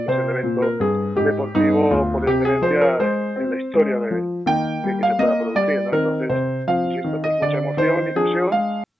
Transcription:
<<
  \new Staff \with { instrumentName = "Grand piano" } { \time 3/4 \key c \minor \tempo 4 = 82 << { c''8. bes'16 aes'8 g'8 ees'8 f'8 | g'16 aes'16 c''16 bes'16 c''4. r8 | g''8. f''16 ees''8 d''8 bes'8 c''8 | f''8. ees''16 d''8 c''8 aes'8 f''8 | } \\ { c'2 b4 | c'2. | bes2 c'4 | c'2 d'4 | } >> }
  \new Staff \with { instrumentName = "Grand piano" } { \clef bass \time 3/4 \key c \minor c8 bes,8 g,8 aes,8 g,8 d,8 | c8 f8 aes8 c'8 aes8 f8 | ees8 g8 bes8 g8 ees8 c8 | f8 ees8 d8 ees8 f8 aes8 | }
>>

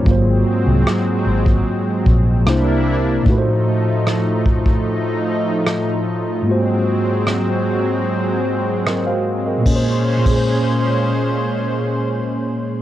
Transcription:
<<
  \new Staff \with { instrumentName = "Tine electric piano" } { \time 4/4 \key bes \minor \tempo 4 = 75 << { r1 | r1 | r2. <bes' ees''>16 <c'' f''>8 <bes' ees''>16~ | <bes' ees''>16 r2. r8. | } \\ { <aes, ges bes f' c''>2. <c bes d' e' c''>4 | <a, a ees' ges' ces'' c''>1 | <aes, aes bes f' ges' c''>1 | <bes, bes des' aes' c''>16 r8 <bes, bes des' aes' c''>2.~ <bes, bes des' aes' c''>16 | } >> }
  \new Staff \with { instrumentName = "Analog synth pad" } { \clef bass \time 4/4 \key bes \minor <ges aes c'>2. <c bes d' e'>4 | <a, f a ees'>1 | <ges aes c'>1 | <bes, aes des' c''>1 | }
  \new Staff \with { instrumentName = "Fingered electric bass" } { \clef bass \time 4/4 \key bes \minor aes,,8 r16 c,16 r8 aes,,8 r8 bes,,8 c,4 | r1 | r1 | r1 | }
  \new DrumStaff \with { instrumentName = "Drums" } \drummode { \time 4/4 bd4 ss8. bd16 r8 bd8 ss4 | bd4 ss8 bd16 bd16 r4 ss4 | r4 ss4 r4 ss4 | <bd cymr>8. <bd cymr>16 r4 r4 r4 | }
>>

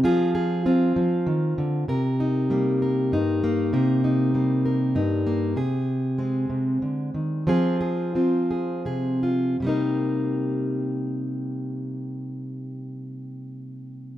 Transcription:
\new Staff \with { instrumentName = "Steel-string acoustic guitar" } { \time 6/8 \key c \minor \tempo 4. = 64 << { <f' aes'>8 aes'8 f'2 | bes'8 ees'8 bes8 bes'8 ees'8 bes8 | bes'8 ees'8 bes8 bes'8 ees'8 bes8 | aes'4 c'2 |
<c' f' aes'>8 aes'8 f'8 aes'8 aes'8 f'8 | <g bes ees' bes'>2.~ | <g bes ees' bes'>2. | } \\ { f4 c'8 f8 ees8 d8 | c4 g4 g,4 | c4 g4 g,4 | c4 aes8 c8 d8 ees8 |
f4 c'4 c4 | c2.~ | c2. | } >> }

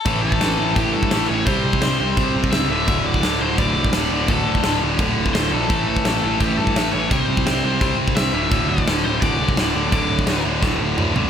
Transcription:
<<
  \new Staff \with { instrumentName = "Overdriven electric guitar" } { \time 4/4 \key a \phrygian \tempo 4 = 170 a'8 a'4. g'8 a'4 cis''8 | c''4 c''4. r8 e''8 e''8~ | e''8 d''4 c''8 d''2 | a'4. r4. c''8 a'8~ |
a'8 a'4. g'8 a'4 cis''8 | c''4 c''4. r8 e''8 e''8~ | e''8 d''4 c''8 d''2 | d''4. r2 r8 | }
  \new Staff \with { instrumentName = "Distorted electric guitar" } { \clef bass \time 4/4 \key a \phrygian <a, e a>4 <a, e a>8 <a, e a>8 <a, e a>4 <a, e a>8 <a, e a>8 | <c g c'>4 <c g c'>8 <c g c'>8 <c g c'>4 <c g c'>8 <d, a, d>8 | <d, a, d>4 <d, a, d>8 <d, a, d>8 <d, a, d>4 <d, a, d>8 <d, a, d>8 | <d, a, d>4 <d, a, d>8 <d, a, d>8 <d, a, d>4 <d, a, d>8 <d, a, d>8 |
<a, e a>4 <a, e a>8 <a, e a>8 <a, e a>4 <a, e a>8 <a, e a>8 | <c g c'>4 <c g c'>8 <c g c'>8 <c g c'>4 <c g c'>8 <d, a, d>8 | <d, a, d>4 <d, a, d>8 <d, a, d>8 <d, a, d>4 <d, a, d>8 <d, a, d>8 | <d, a, d>4 <d, a, d>8 <d, a, d>8 <d, a, d>4 <d, a, d>8 <d, a, d>8 | }
  \new Staff \with { instrumentName = "Picked electric bass" } { \clef bass \time 4/4 \key a \phrygian a,,8 a,,8 a,,8 a,,8 a,,8 g,8 a,,8 a,,8 | c,8 c,8 c,8 c,8 c,8 c,8 cis,8 d,,8 | d,,8 d,,8 d,,8 d,,8 d,,8 c,8 d,,8 d,,8 | d,,8 d,,8 d,,8 d,,8 d,,8 d,,8 d,,8 bes,,8 |
a,,8 a,,8 a,,8 a,,8 a,,8 g,8 a,,8 a,,8 | c,8 c,8 c,8 c,8 c,8 c,8 c,8 d,,8 | d,,8 d,,8 d,,8 d,,8 d,,8 c,8 d,,8 d,,8 | d,,8 d,,8 d,,8 d,,8 d,,8 d,,8 d,,8 c,8 | }
  \new DrumStaff \with { instrumentName = "Drums" } \drummode { \time 4/4 <cymc bd>8. bd16 <cymc sn>4 <cymc bd>8. bd16 <cymc sn>4 | <cymc bd>8. bd16 <cymc sn>4 <cymc bd>8. bd16 <cymc sn>4 | <cymc bd>8. bd16 <cymc sn>4 <cymc bd>8. bd16 <cymc sn>4 | <cymc bd>8. bd16 <cymc sn>4 <cymc bd>8. bd16 <cymc sn>4 |
<cymc bd>8. bd16 <cymc sn>4 <cymc bd>8. bd16 <cymc sn>4 | <cymc bd>8. bd16 <cymc sn>4 <cymc bd>8. bd16 <cymc sn>4 | <cymc bd>8. bd16 <cymc sn>4 <cymc bd>8. bd16 <cymc sn>4 | <cymc bd>8. bd16 <cymc sn>4 <bd sn>4 toml8 tomfh8 | }
>>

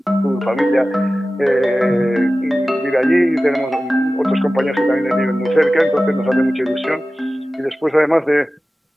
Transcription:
\new Staff \with { instrumentName = "Balafon" } { \time 12/8 \key g \major \tempo 4. = 115 << { r4 a'8 b'4. r4. d''4. | r4 d''8 e''4. r8 e''4 g''4. | r4 a'8 b'4. r8 b'4 d''4. | r4 d''8 e''4. r8 e''4 g''4. | } \\ { g4 r8 d'4 g4 r8 b'4 g4 | c'4 r8 g'4 c'4 r8 e''4 c'4 | g4 r8 d'4 g4 r8 b'4 g4 | c'4 r8 g'4 c'4 r8 e''4 c'4 | } >> }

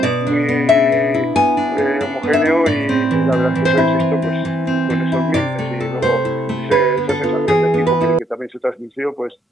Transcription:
\new Staff \with { instrumentName = "Nylon-string guitar" } { \time 4/4 \key a \minor \tempo 4 = 89 << { d''4 e''4 gis''4. e''8 | d''4. c''2~ c''8 | d''4 c''4 b'8 a'8 gis'8 b'8 | } \\ { \tuplet 3/2 { b,8 d'8 b8 d'8 b8 e'8 b8 d'8 b8 d'8 b8 e'8 } | \tuplet 3/2 { a,8 c'8 e8 c'8 e8 e'8 e8 c'8 e8 c'8 e8 e'8 } | \tuplet 3/2 { c8 a8 a'8 a8 e'8 a8 d8 b8 <b f'>8 e8 b8 <b e'>8 } | } >> }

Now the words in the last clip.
muy eh, homogéneo y, y la verdad es que eso, insisto, pues con esos mimbres y luego ese- esa sensación de equipo que, que también se transmitió, pues